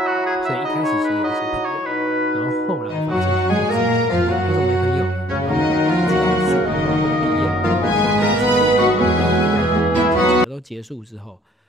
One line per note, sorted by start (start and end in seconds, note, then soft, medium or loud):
0.00 0.66 F#3 medium
0.00 0.61 E4 medium
0.00 0.65 A#5 medium
0.07 0.26 F#4 medium
0.26 0.35 G#4 medium
0.45 0.54 E5 medium
0.64 1.26 G#3 medium
0.64 1.26 D#4 soft
0.64 0.74 D#5 medium
0.64 1.24 B5 medium
0.84 1.04 C#5 medium
1.05 1.23 B4 medium
1.24 1.68 F#3 medium
1.24 1.88 E4 soft
1.24 1.67 D#5 medium
1.24 1.86 A#5 soft
1.65 1.87 C#5 medium
1.85 2.87 B2 medium
1.85 2.72 D#4 soft
1.85 2.48 B4 medium
1.85 2.87 B5 soft
2.89 3.08 D#3 soft
2.89 3.09 D#3 soft
2.89 3.11 D#4 soft
2.89 3.09 D#4 soft
2.89 2.97 D#5 medium
3.09 3.48 F#2 medium
3.09 3.50 F#3 medium
3.09 3.47 F#3 medium
3.09 3.52 F#3 medium
3.09 3.50 F#3 medium
3.09 3.47 F#4 medium
3.09 3.52 F#4 medium
3.09 3.50 F#4 medium
3.09 3.47 F#5 medium
3.09 3.50 F#5 medium
3.49 3.70 G#2 medium
3.49 3.71 G#3 medium
3.49 3.58 G#3 medium
3.49 3.70 G#3 medium
3.49 3.71 G#4 medium
3.49 3.58 G#4 medium
3.49 3.71 G#4 medium
3.49 3.70 G#5 medium
3.69 4.10 A#2 medium
3.69 4.09 A#3 medium
3.69 4.10 A#3 medium
3.69 4.09 A#4 medium
3.69 4.10 A#4 medium
3.69 4.10 A#5 medium
4.09 4.30 F2 medium
4.09 4.19 F3 medium
4.09 4.18 F3 medium
4.09 4.30 F3 medium
4.09 4.29 F4 medium
4.09 4.30 F4 medium
4.09 4.30 F5 medium
4.29 5.09 F#2 medium
4.29 5.07 F#3 medium
4.29 5.08 F#3 medium
4.29 5.07 F#4 medium
4.29 5.09 F#4 soft
4.29 5.08 F#4 medium
4.29 5.09 F#5 medium
5.29 5.37 C#2 medium
5.29 5.48 C#3 medium
5.29 5.48 C#4 medium
5.29 5.38 C#4 medium
5.29 5.47 C#5 medium
5.29 5.37 C#5 medium
5.48 6.01 D#2 medium
5.48 5.88 D#3 medium
5.48 6.09 F#3 medium
5.48 5.57 F#3 medium
5.48 5.57 A#3 medium
5.48 5.88 D#4 medium
5.48 5.87 D#4 medium
5.48 6.62 A#4 medium
5.48 5.87 D#5 medium
5.48 6.62 F#6 medium
5.68 5.76 F#3 soft
5.68 5.76 A#3 soft
5.87 6.08 F3 medium
5.87 5.96 F#3 soft
5.87 5.96 A#3 soft
5.87 6.07 F4 medium
5.87 5.97 F4 medium
5.87 6.08 F5 medium
6.07 6.60 D#2 medium
6.07 6.47 F#3 medium
6.07 6.46 F#3 medium
6.07 6.16 F#3 soft
6.07 6.67 A#3 medium
6.07 6.15 A#3 soft
6.07 6.47 F#4 medium
6.07 6.48 F#4 medium
6.07 6.46 F#5 medium
6.27 6.35 F#3 soft
6.27 6.35 A#3 soft
6.46 6.66 C#3 medium
6.46 6.55 C#3 medium
6.46 6.54 F#3 medium
6.46 6.54 A#3 soft
6.46 6.66 C#4 medium
6.46 6.55 C#5 medium
6.66 7.18 F#1 medium
6.66 6.74 D#3 medium
6.66 7.43 D#3 medium
6.66 6.87 G#3 medium
6.66 6.74 A#3 medium
6.66 7.43 D#4 medium
6.66 7.81 A#4 medium
6.66 7.43 D#5 medium
6.66 8.15 D#6 medium
6.85 6.93 D#3 soft
6.85 7.07 F#3 medium
6.85 6.93 A#3 soft
7.05 7.13 D#3 soft
7.05 7.13 A#3 soft
7.05 7.26 A#3 medium
7.25 7.76 F#1 medium
7.25 7.33 D#3 soft
7.25 7.46 G#3 medium
7.25 7.33 A#3 soft
7.44 7.52 D#3 medium
7.44 7.63 F#3 medium
7.44 7.52 A#3 medium
7.63 7.71 D#3 medium
7.63 7.71 F3 medium
7.63 7.82 F3 medium
7.63 7.72 A#3 medium
7.63 7.72 F4 medium
7.63 7.81 F4 medium
7.63 7.71 F5 medium
7.82 8.33 G#1 medium
7.82 7.91 D#3 medium
7.82 9.00 G#3 medium
7.82 8.20 G#3 medium
7.82 8.21 G#3 medium
7.82 7.91 B3 medium
7.82 8.20 G#4 medium
7.82 8.97 B4 medium
7.82 8.20 G#5 medium
8.03 8.10 D#3 medium
8.03 8.10 B3 medium
8.20 8.29 D#3 medium
8.20 8.40 A#3 medium
8.20 8.29 B3 medium
8.20 8.40 A#4 medium
8.20 8.42 A#4 medium
8.20 8.40 A#5 medium
8.39 8.92 G#1 medium
8.39 8.49 D#3 medium
8.39 8.79 B3 medium
8.39 8.49 B3 medium
8.39 8.78 B4 medium
8.39 8.78 B5 loud
8.39 8.97 D#6 medium
8.60 8.68 D#3 medium
8.60 8.68 B3 medium
8.78 8.87 D#3 medium
8.78 8.88 F#3 medium
8.78 8.99 F#3 medium
8.78 8.87 B3 medium
8.78 8.87 F#4 medium
8.78 8.98 F#4 medium
8.78 8.86 F#5 medium
8.98 9.50 E2 medium
8.98 9.07 E3 medium
8.98 9.58 F#3 medium
8.98 9.74 G#3 medium
8.98 9.07 B3 medium
8.98 9.75 G#4 medium
8.98 9.58 B4 medium
8.98 9.74 G#5 medium
8.98 9.55 E6 medium
9.18 9.26 E3 medium
9.18 9.26 B3 medium
9.38 9.45 E3 medium
9.38 9.46 B3 medium
9.57 10.08 E2 medium
9.57 9.64 E3 medium
9.57 10.15 E3 medium
9.57 9.65 B3 medium
9.57 10.14 G#4 medium
9.57 10.14 E6 medium
9.76 9.84 E3 medium
9.76 9.84 B3 medium
9.95 10.03 E3 medium
9.95 10.14 E3 medium
9.95 10.04 B3 medium
9.95 10.17 E4 medium
9.95 10.03 E4 medium
9.95 10.03 E5 loud
10.14 10.44 D#2 medium
10.14 10.44 F#3 medium
10.14 10.44 B3 medium
10.14 10.44 F#4 medium
10.14 10.44 B4 medium
10.14 10.44 F#5 loud
10.14 10.44 D#6 medium